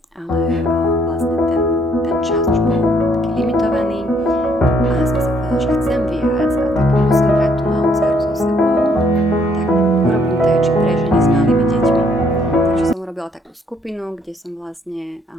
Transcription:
0.29 E2
0.47 B3
0.66 E4
0.84 G#4
1.20 B3
1.38 E4
1.56 G#4
1.93 B3
2.11 E4
2.29 G#4
2.47 A1
2.65 B3
2.83 E4
3.00 C#5
3.36 B3
3.54 E4
3.72 C#5
4.08 B3
4.26 E4
4.44 C#5
4.61 B1
4.79 B3
4.98 D#4
5.15 C#5
5.50 B3
5.68 D#4
5.87 C#5
6.22 B3
6.39 D#4
6.57 C#5
6.76 C#2
6.93 G#3
7.11 E4
7.29 D#5
7.65 G#3
7.84 E4
8.02 D#5
8.40 G#3
8.59 E4
8.77 D#5
8.95 E2 G#3
9.32 G#3
9.68 F#3 E4 B4
10.04 B2 E3
10.40 D#3 B4 E5
10.75 G#3
11.11 A1 C#3
11.47 B2 B3
11.83 E4 C#5
12.19 E2
12.53 E3 E4 C#5
12.89 B3

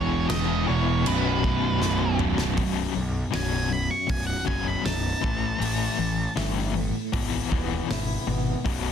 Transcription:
Already playing: E1 E2 B2 E3 C#5
0.29 E1 E2 B2 E3 D#5, snare, crash
0.67 E1 E2 B2 E3 C#5
1.06 B0 B1 F#2 B2 B4, crash
1.43 B1 F#2 B2, kick
1.81 B0 B1 F#2 B2, snare
2.18 B0 B1 F#2 B2, mid tom
2.38 snare
2.56 B0 B1 F#2 B2, kick, open hi-hat
2.94 B1 F#2
3.31 B0 B1 F#2 B2 F#3, snare, open hi-hat
3.35 G#5
3.69 B1 F#2 B5
3.90 C#6
4.07 B0 B1 F#2 B2 G#5, kick, open hi-hat
4.27 F#5
4.45 F#1 B1 F#2 B2 F#3 G#5, kick
4.68 B5
4.83 B0 B1 F#2 D#4 A5, snare, open hi-hat
5.21 A1 A2 E3 A3, kick
5.59 A1 A2 E3 A3, open hi-hat
5.99 A1 A2 E3
6.36 G1 A2 E3 A3 E4, snare, open hi-hat
6.73 A2 E3 A3
7.12 G#1 E2 B2 E3, kick, open hi-hat
7.50 D#1 E2 B2 E3 B3, kick
7.88 G#1 E2 B2 E4, snare, open hi-hat
8.27 G#1 E2 B2 B3
8.64 B0 B1 F#2 B2, kick, open hi-hat

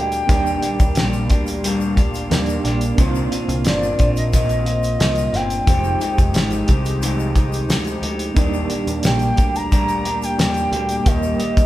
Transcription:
Already playing: D2 A#2 G3 A#3 D4 G4 A#4 G5
0.00 A#3
0.12 closed hi-hat, shaker
0.26 D#2 D#3 G3 A#3 D4 D#4 F4 G4, kick, closed hi-hat, shaker
0.30 G4 D5
0.46 shaker
0.62 A#3 D4 G4, closed hi-hat, shaker
0.80 D#2, kick, closed hi-hat, shaker
0.95 A#1 G3 A#3 D4 G4, snare, closed hi-hat, shaker
1.13 shaker
1.29 D2 D4 G4, kick, closed hi-hat, shaker
1.33 A#3
1.46 closed hi-hat, shaker
1.64 G3 A#3 D4 G4, closed hi-hat, shaker
1.81 shaker
1.96 A#3 D4 G4, kick, closed hi-hat, shaker
2.14 closed hi-hat, shaker
2.30 D#2 G3 A#3 D4 D#4 G4 D5, snare, closed hi-hat, shaker
2.34 G4
2.46 closed hi-hat, shaker
2.64 A#1 A#3 D4 G4, snare, closed hi-hat
2.81 closed hi-hat, shaker
2.96 C2 C3 D#3 A#3 C4 D4 D#4 F4, kick, closed hi-hat, shaker
3.00 F4 C5
3.15 shaker
3.31 D4 F4, closed hi-hat, shaker
3.35 A#3
3.48 C2, closed hi-hat, shaker
3.64 G1 D#3 A#3 D4 D5, snare, closed hi-hat, shaker
3.68 F4
3.83 shaker
3.98 A#1 A#3 D4 F4, kick, closed hi-hat, shaker
4.16 D#5, closed hi-hat, shaker
4.32 C3 D#3 A#3 F4 D#5, kick, closed hi-hat, shaker
4.49 closed hi-hat, shaker
4.66 A#3 F4, closed hi-hat, shaker
4.83 closed hi-hat, shaker
4.99 C2 D#3 A#3 F4, snare, closed hi-hat, shaker
5.15 closed hi-hat, shaker
5.33 G1 A#3 D4 F4 G5, snare, closed hi-hat
5.50 closed hi-hat, shaker
5.65 F1 F2 C3 D#3 F3 G#3 D#4 F4 G4, kick, closed hi-hat, shaker
5.69 G4 C5
5.84 shaker
6.00 D#3 G#3 D#4 G4, closed hi-hat, shaker
6.18 F1, kick, closed hi-hat, shaker
6.34 G#1 D#3 G#3 D#4 G4, snare, closed hi-hat, shaker
6.50 closed hi-hat, shaker
6.67 C2 D#3 G#3 D#4 G4, kick, closed hi-hat, shaker
6.85 closed hi-hat, shaker
7.01 F2 C3 D#3 G#3 D#4 G4, closed hi-hat, shaker
7.19 shaker
7.34 G#3 D#4 G4, kick, closed hi-hat, shaker
7.38 D#3
7.52 closed hi-hat, shaker
7.69 D2 G#3 D#4 G4, snare, closed hi-hat, shaker
7.85 closed hi-hat, shaker
8.02 D2 G#3 D#4 G4, closed hi-hat
8.19 closed hi-hat, shaker
8.34 D#2 A#2 D#3 G3 A#3 D4 D#4 G4, kick, closed hi-hat, shaker
8.38 G4 D5
8.53 shaker
8.69 A#3 D4 G4, closed hi-hat, shaker
8.87 D#2, closed hi-hat, shaker
9.03 A#1 G3 A#3 D4 G4 G5, snare, closed hi-hat, shaker
9.19 closed hi-hat, shaker
9.36 D2 A#3 D4 G4, kick, closed hi-hat, shaker
9.55 A#5, closed hi-hat, shaker
9.71 G3 A#3 D4 G4 A#5, kick, closed hi-hat, shaker
9.88 closed hi-hat, shaker
10.04 D4 G4, closed hi-hat, shaker
10.08 A#3
10.22 G5, closed hi-hat, shaker
10.37 D#2 G3 A#3 D4 G4 G5, snare, closed hi-hat, shaker
10.54 closed hi-hat, shaker
10.71 D2 A#3 D4 G4, closed hi-hat
10.89 closed hi-hat, shaker
11.03 D#2 D#3 G3 A#3 D#4 G4, kick, closed hi-hat, shaker
11.07 G4 A#4 D#5
11.23 shaker
11.38 G4, closed hi-hat, shaker
11.42 A#3
11.57 D#2, kick, closed hi-hat, shaker

